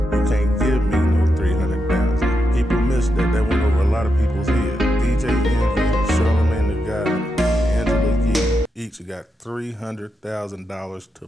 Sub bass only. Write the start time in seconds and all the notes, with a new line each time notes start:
0.12 A#1
0.61 G#1
0.93 D#2
1.41 C2
1.90 A#1
2.22 A#1
2.70 G#1
3.19 A#1
3.51 C#2
3.99 C#2
4.48 C2
4.80 G#1
5.28 A#1
5.77 G#1
6.09 D#2
6.57 C2
7.38 A#1
7.86 G#1
8.35 A#1